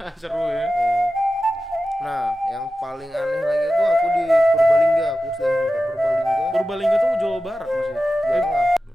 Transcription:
0, 0, Header, 1, 2, 480
1, 0, Start_track
1, 0, Tempo, 566572
1, 722, Time_signature, 2, 2, 24, 8
1, 7427, End_track
2, 0, Start_track
2, 0, Title_t, "Quena"
2, 0, Program_c, 0, 77
2, 247, Note_on_c, 0, 76, 67
2, 489, Note_on_c, 0, 77, 79
2, 501, Note_off_c, 0, 76, 0
2, 967, Note_off_c, 0, 77, 0
2, 970, Note_on_c, 0, 79, 69
2, 1191, Note_off_c, 0, 79, 0
2, 1210, Note_on_c, 0, 81, 73
2, 1263, Note_off_c, 0, 81, 0
2, 1455, Note_on_c, 0, 77, 71
2, 1483, Note_on_c, 0, 76, 64
2, 1496, Note_off_c, 0, 77, 0
2, 1506, Note_on_c, 0, 77, 66
2, 1519, Note_off_c, 0, 76, 0
2, 1560, Note_on_c, 0, 79, 69
2, 1572, Note_off_c, 0, 77, 0
2, 2404, Note_off_c, 0, 79, 0
2, 2655, Note_on_c, 0, 74, 68
2, 2690, Note_on_c, 0, 72, 74
2, 2698, Note_off_c, 0, 74, 0
2, 2902, Note_on_c, 0, 74, 78
2, 2915, Note_off_c, 0, 72, 0
2, 3136, Note_on_c, 0, 76, 78
2, 3148, Note_off_c, 0, 74, 0
2, 3381, Note_on_c, 0, 77, 87
2, 3394, Note_off_c, 0, 76, 0
2, 3614, Note_off_c, 0, 77, 0
2, 3624, Note_on_c, 0, 76, 98
2, 3839, Note_off_c, 0, 76, 0
2, 3875, Note_on_c, 0, 76, 80
2, 4308, Note_off_c, 0, 76, 0
2, 4578, Note_on_c, 0, 72, 79
2, 4817, Note_on_c, 0, 74, 80
2, 4830, Note_off_c, 0, 72, 0
2, 5049, Note_off_c, 0, 74, 0
2, 5054, Note_on_c, 0, 76, 84
2, 5273, Note_off_c, 0, 76, 0
2, 5292, Note_on_c, 0, 79, 92
2, 5512, Note_off_c, 0, 79, 0
2, 5537, Note_on_c, 0, 76, 84
2, 5589, Note_off_c, 0, 76, 0
2, 5787, Note_on_c, 0, 76, 75
2, 6222, Note_off_c, 0, 76, 0
2, 6490, Note_on_c, 0, 72, 82
2, 6709, Note_off_c, 0, 72, 0
2, 6729, Note_on_c, 0, 74, 79
2, 6974, Note_on_c, 0, 76, 86
2, 6987, Note_off_c, 0, 74, 0
2, 7144, Note_on_c, 0, 79, 68
2, 7156, Note_off_c, 0, 76, 0
2, 7216, Note_on_c, 0, 77, 99
2, 7229, Note_off_c, 0, 79, 0
2, 7427, Note_off_c, 0, 77, 0
2, 7427, End_track
0, 0, End_of_file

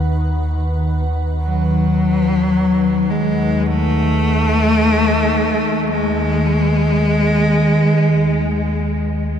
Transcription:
0, 0, Header, 1, 4, 480
1, 0, Start_track
1, 0, Tempo, 500000
1, 9022, End_track
2, 0, Start_track
2, 0, Title_t, "Ambient pad"
2, 0, Program_c, 0, 92
2, 0, Note_on_c, 0, 51, 81
2, 0, Note_on_c, 0, 71, 84
2, 0, Note_on_c, 0, 78, 80
2, 9022, Note_off_c, 0, 51, 0
2, 9022, Note_off_c, 0, 71, 0
2, 9022, Note_off_c, 0, 78, 0
2, 9022, End_track
3, 0, Start_track
3, 0, Title_t, "Cello"
3, 0, Program_c, 1, 42
3, 1369, Note_on_c, 1, 54, 106
3, 2974, Note_on_c, 1, 56, 99
3, 2988, Note_off_c, 1, 54, 0
3, 3520, Note_on_c, 1, 57, 118
3, 3535, Note_off_c, 1, 56, 0
3, 5645, Note_on_c, 1, 56, 107
3, 5659, Note_off_c, 1, 57, 0
3, 8905, Note_off_c, 1, 56, 0
3, 9022, End_track
4, 0, Start_track
4, 0, Title_t, "Synth drone"
4, 0, Program_c, 2, 95
4, 0, Note_on_c, 2, 39, 68
4, 0, Note_on_c, 2, 51, 70
4, 9022, Note_off_c, 2, 39, 0
4, 9022, Note_off_c, 2, 51, 0
4, 9022, End_track
0, 0, End_of_file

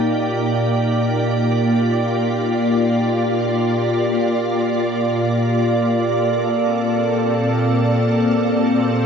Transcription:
0, 0, Header, 1, 3, 480
1, 0, Start_track
1, 0, Key_signature, -2, "major"
1, 0, Tempo, 500000
1, 8688, End_track
2, 0, Start_track
2, 0, Title_t, "Vibraphone"
2, 0, Program_c, 0, 11
2, 5799, Control_c, 0, 64, 127
2, 6403, Note_on_c, 0, 60, 65
2, 8429, Note_on_c, 0, 84, 56
2, 8688, Note_off_c, 0, 60, 0
2, 8688, Note_off_c, 0, 84, 0
2, 8688, End_track
3, 0, Start_track
3, 0, Title_t, "Ambient pad"
3, 0, Program_c, 1, 92
3, 0, Note_on_c, 1, 46, 56
3, 0, Note_on_c, 1, 58, 72
3, 0, Note_on_c, 1, 63, 83
3, 0, Note_on_c, 1, 67, 86
3, 0, Note_on_c, 1, 74, 70
3, 1290, Note_on_c, 1, 65, 76
3, 2586, Note_off_c, 1, 63, 0
3, 5847, Note_on_c, 1, 69, 85
3, 6546, Note_on_c, 1, 60, 89
3, 7234, Note_off_c, 1, 65, 0
3, 7673, Note_off_c, 1, 67, 0
3, 8688, Note_off_c, 1, 46, 0
3, 8688, Note_off_c, 1, 58, 0
3, 8688, Note_off_c, 1, 60, 0
3, 8688, Note_off_c, 1, 69, 0
3, 8688, Note_off_c, 1, 74, 0
3, 8688, End_track
0, 0, End_of_file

